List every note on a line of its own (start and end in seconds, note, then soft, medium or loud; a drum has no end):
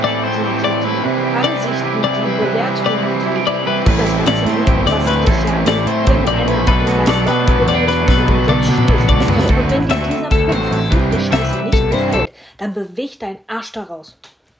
0.00 1.04 A2 medium
0.00 0.44 E3 medium
0.00 0.25 C4 medium
0.00 0.46 G4 medium
0.00 0.24 D5 medium
0.04 0.25 A3 medium
0.04 0.25 C4 medium
0.04 0.23 E4 medium
0.04 1.05 A4 medium
0.24 0.43 A3 medium
0.24 0.44 C4 medium
0.24 0.65 C4 medium
0.24 0.45 E4 medium
0.24 0.64 C5 medium
0.43 1.02 A2 medium
0.43 0.84 E3 medium
0.43 0.84 A3 medium
0.43 0.85 C4 loud
0.43 0.86 E4 loud
0.43 1.25 G4 medium
0.64 1.65 C4 medium
0.64 0.85 D5 medium
0.84 1.03 E3 medium
0.84 1.02 A3 medium
0.84 1.03 A3 medium
0.84 1.05 C4 medium
0.84 1.05 E4 medium
0.84 1.04 B4 medium
1.03 1.81 C3 medium
1.03 2.40 C3 medium
1.03 1.42 E3 loud
1.03 1.25 G3 loud
1.03 1.24 C4 loud
1.03 1.23 E4 medium
1.03 1.43 B4 medium
1.23 1.43 G3 medium
1.23 1.44 C4 medium
1.23 1.45 E4 medium
1.23 1.84 G4 medium
1.42 1.82 E3 medium
1.42 1.65 G3 medium
1.42 1.64 C4 medium
1.42 1.62 E4 medium
1.42 1.56 A4 medium
1.42 1.64 D5 medium
1.56 2.41 B4 medium
1.63 1.83 G3 medium
1.63 1.84 C4 medium
1.63 1.84 E4 medium
1.63 2.04 E4 medium
1.82 2.42 C3 loud
1.82 2.23 E3 loud
1.82 2.24 G3 loud
1.82 2.25 C4 medium
1.82 2.25 E4 loud
1.82 2.63 G4 medium
2.04 3.03 E4 medium
2.04 2.25 D5 medium
2.23 2.43 E3 medium
2.23 3.65 G3 medium
2.23 2.43 G3 medium
2.23 2.44 C4 medium
2.23 2.44 E4 medium
2.23 2.45 B4 medium
2.41 3.81 C3 medium
2.41 2.84 C3 medium
2.41 2.82 E3 medium
2.41 2.65 G3 loud
2.41 2.64 C4 loud
2.41 2.63 E4 loud
2.41 2.83 B4 medium
2.63 2.83 G3 medium
2.63 2.84 C4 medium
2.63 2.85 E4 medium
2.63 3.23 G4 medium
2.82 3.24 E3 medium
2.82 3.05 G3 medium
2.82 3.05 C4 medium
2.82 3.03 E4 medium
2.82 3.88 B4 medium
2.82 3.05 D5 medium
3.03 3.25 G3 medium
3.03 3.25 C4 medium
3.03 3.23 E4 medium
3.03 3.26 E4 medium
3.23 3.83 C3 loud
3.23 3.65 E3 loud
3.23 3.66 G3 medium
3.23 3.66 C4 loud
3.23 3.36 E4 medium
3.23 3.68 E4 loud
3.36 3.86 G4 soft
3.46 4.47 E4 medium
3.46 3.66 D5 medium
3.66 3.85 E3 medium
3.66 5.06 G3 medium
3.66 3.85 G3 medium
3.66 3.86 C4 medium
3.66 3.87 E4 medium
3.66 3.86 B4 medium
3.85 4.23 A1 loud
3.85 4.64 A2 medium
3.85 5.25 A2 medium
3.85 4.25 E3 medium
3.85 4.07 A3 medium
3.85 4.06 C4 medium
3.85 4.04 E4 loud
3.85 4.28 B4 medium
3.85 kick loud
3.85 crash medium
4.05 4.26 A3 medium
4.05 4.26 C4 medium
4.05 4.27 E4 medium
4.05 4.66 G4 medium
4.05 closed hi-hat medium
4.25 4.44 A1 loud
4.25 4.64 E3 medium
4.25 4.47 A3 medium
4.25 4.46 C4 medium
4.25 4.44 E4 medium
4.25 5.26 A4 medium
4.25 4.47 D5 medium
4.25 snare loud
4.25 closed hi-hat medium
4.45 4.64 A2 medium
4.45 4.65 A3 medium
4.45 4.65 C4 medium
4.45 4.87 C4 medium
4.45 4.66 E4 medium
4.45 4.86 C5 medium
4.45 snare soft
4.45 closed hi-hat medium
4.64 4.75 A1 loud
4.64 5.24 A2 loud
4.64 5.04 E3 loud
4.64 5.06 A3 loud
4.64 5.06 C4 loud
4.64 5.07 E4 loud
4.64 5.25 G4 medium
4.64 kick loud
4.64 closed hi-hat medium
4.76 4.85 G1 medium
4.86 5.23 D2 medium
4.86 5.86 C4 medium
4.86 5.06 D5 medium
4.86 snare soft
4.86 closed hi-hat medium
5.05 5.25 E3 medium
5.05 5.41 A3 medium
5.05 5.26 A3 medium
5.05 5.26 C4 medium
5.05 5.27 E4 medium
5.05 5.27 B4 medium
5.05 snare soft
5.05 closed hi-hat medium
5.25 5.64 A1 loud
5.25 5.66 A2 medium
5.25 6.67 A2 medium
5.25 5.64 E3 medium
5.25 5.48 A3 loud
5.25 5.46 C4 loud
5.25 5.44 E4 loud
5.25 5.38 A4 medium
5.25 kick loud
5.25 closed hi-hat loud
5.38 5.67 B4 medium
5.45 5.66 A3 medium
5.45 5.66 C4 medium
5.45 5.67 E4 medium
5.45 6.06 G4 medium
5.45 closed hi-hat medium
5.66 5.85 A1 loud
5.66 6.06 E3 medium
5.66 5.88 A3 medium
5.66 5.86 C4 medium
5.66 5.85 E4 medium
5.66 6.67 A4 medium
5.66 5.87 D5 medium
5.66 snare loud
5.66 closed hi-hat loud
5.86 6.05 A2 medium
5.86 6.07 A3 medium
5.86 6.25 C4 medium
5.86 6.07 C4 medium
5.86 6.07 E4 medium
5.86 6.27 C5 medium
5.86 closed hi-hat medium
6.06 6.15 A1 loud
6.06 6.65 A2 medium
6.06 6.45 E3 loud
6.06 6.47 A3 loud
6.06 6.47 C4 loud
6.06 6.47 E4 loud
6.06 6.65 G4 medium
6.06 kick loud
6.06 closed hi-hat loud
6.16 6.25 G1 medium
6.26 6.64 A#1 medium
6.26 6.67 C4 medium
6.26 6.48 D5 medium
6.26 closed hi-hat medium
6.45 6.66 E3 medium
6.45 6.70 A3 medium
6.45 6.66 A3 medium
6.45 6.66 C4 medium
6.45 6.67 E4 loud
6.45 6.67 B4 medium
6.45 closed hi-hat medium
6.66 7.05 B1 loud
6.66 7.06 B2 loud
6.66 8.04 B2 medium
6.66 6.89 F#3 loud
6.66 6.87 B3 loud
6.66 6.86 D4 loud
6.66 7.08 A4 medium
6.66 7.08 B4 medium
6.66 kick loud
6.66 closed hi-hat medium
6.86 7.07 F#3 medium
6.86 7.07 B3 medium
6.86 7.08 D4 medium
6.86 7.45 F#4 medium
6.86 snare soft
6.86 closed hi-hat medium
7.06 7.26 B1 loud
7.06 7.45 B2 medium
7.06 7.28 F#3 medium
7.06 7.27 B3 medium
7.06 7.26 D4 medium
7.06 8.05 A4 medium
7.06 7.27 D5 medium
7.06 snare loud
7.06 closed hi-hat medium
7.26 7.46 B2 medium
7.26 7.46 F#3 medium
7.26 7.48 B3 medium
7.26 7.48 D4 medium
7.26 7.66 D4 medium
7.26 7.68 B4 medium
7.26 snare soft
7.26 closed hi-hat medium
7.46 7.57 B1 loud
7.46 7.85 B2 medium
7.46 7.86 F#3 medium
7.46 7.87 B3 loud
7.46 7.88 D4 loud
7.46 7.56 E4 medium
7.46 kick loud
7.46 closed hi-hat medium
7.56 7.67 A1 medium
7.56 8.07 F#4 medium
7.66 8.05 E2 medium
7.66 7.74 C4 medium
7.66 7.88 D5 medium
7.66 closed hi-hat medium
7.74 8.06 D4 soft
7.85 8.07 B2 medium
7.85 8.07 F#3 medium
7.85 8.09 B3 medium
7.85 8.08 B3 medium
7.85 8.09 D4 medium
7.85 8.07 B4 medium
7.85 closed hi-hat medium
7.90 snare soft
8.05 8.46 B1 loud
8.05 9.46 B2 medium
8.05 8.47 B2 medium
8.05 8.29 F#3 medium
8.05 8.47 A4 medium
8.05 8.49 B4 medium
8.05 kick loud
8.05 snare medium
8.09 8.28 B3 medium
8.09 8.26 D4 medium
8.27 8.47 F#3 medium
8.27 8.49 B3 medium
8.27 8.49 D4 medium
8.27 8.88 F#4 medium
8.27 kick medium
8.48 8.67 B1 medium
8.48 8.87 B2 medium
8.48 8.70 F#3 medium
8.48 8.69 B3 medium
8.48 8.68 D4 medium
8.48 9.48 A4 medium
8.48 8.69 D5 medium
8.48 mid tom medium
8.68 8.87 B2 medium
8.68 8.88 F#3 medium
8.68 8.90 B3 medium
8.68 8.90 D4 medium
8.68 9.08 D4 medium
8.68 9.08 B4 medium
8.68 mid tom medium
8.78 mid tom medium
8.88 8.98 B1 medium
8.88 9.26 B2 loud
8.88 9.28 F#3 loud
8.88 9.28 B3 loud
8.88 9.29 D4 loud
8.88 8.99 E4 medium
8.88 kick loud
8.88 mid tom medium
8.98 9.08 A1 medium
8.98 9.49 F#4 medium
8.98 mid tom medium
9.09 9.47 C#2 medium
9.09 9.47 D4 medium
9.09 9.30 D5 medium
9.09 kick medium
9.20 snare medium
9.28 9.47 B2 medium
9.28 9.48 F#3 medium
9.28 9.47 B3 medium
9.28 9.48 B3 medium
9.28 9.49 D4 medium
9.28 9.50 B4 medium
9.28 floor tom loud
9.39 snare medium
9.48 9.71 D2 medium
9.48 9.75 D3 medium
9.48 10.91 D3 medium
9.48 9.75 A3 medium
9.48 9.76 C4 medium
9.48 9.76 F#4 medium
9.48 9.60 A4 medium
9.48 kick loud
9.48 closed hi-hat medium
9.60 9.89 B4 medium
9.69 9.88 A1 medium
9.69 10.30 E4 medium
9.69 closed hi-hat medium
9.89 10.09 D2 medium
9.89 10.16 D3 medium
9.89 10.16 A3 medium
9.89 10.16 C4 medium
9.89 10.16 F#4 medium
9.89 10.01 A4 medium
9.89 10.31 E5 medium
9.89 snare loud
9.89 closed hi-hat medium
10.01 10.90 B4 medium
10.11 10.89 A3 medium
10.11 closed hi-hat medium
10.30 10.50 D2 medium
10.30 10.71 E4 medium
10.30 10.52 A4 medium
10.30 kick loud
10.30 snare soft
10.30 closed hi-hat medium
10.49 10.70 A1 medium
10.49 10.90 A2 medium
10.49 10.77 D3 medium
10.49 10.77 A3 medium
10.49 10.77 C4 medium
10.49 12.26 C4 medium
10.49 10.76 F#4 medium
10.49 10.73 C5 medium
10.49 closed hi-hat medium
10.71 10.90 A1 medium
10.71 11.11 E4 medium
10.71 10.92 A4 medium
10.71 closed hi-hat medium
10.90 11.13 C2 medium
10.90 11.72 C3 medium
10.90 11.17 E3 medium
10.90 11.17 G3 medium
10.90 11.17 C4 medium
10.90 11.18 E4 medium
10.90 11.31 B4 medium
10.90 kick loud
10.90 closed hi-hat medium
11.11 11.31 G2 medium
11.11 12.26 G4 medium
11.11 closed hi-hat medium
11.31 11.51 C2 medium
11.31 11.58 E3 medium
11.31 11.58 G3 medium
11.31 11.58 C4 medium
11.31 11.58 E4 medium
11.31 11.42 A4 medium
11.31 11.73 E5 medium
11.31 snare loud
11.31 closed hi-hat medium
11.42 12.26 B4 medium
11.53 12.26 G3 medium
11.53 closed hi-hat medium
11.72 11.92 C2 medium
11.72 11.93 B2 medium
11.72 11.93 A4 medium
11.72 kick loud
11.72 snare soft
11.72 closed hi-hat medium
11.91 12.12 G2 medium
11.91 12.13 C3 medium
11.91 12.19 E3 medium
11.91 12.19 G3 medium
11.91 12.19 C4 medium
11.91 12.18 E4 medium
11.91 12.13 C5 medium
11.91 closed hi-hat medium
12.12 12.26 B1 medium
12.12 12.26 D3 medium
12.12 12.26 A4 medium
12.12 closed hi-hat medium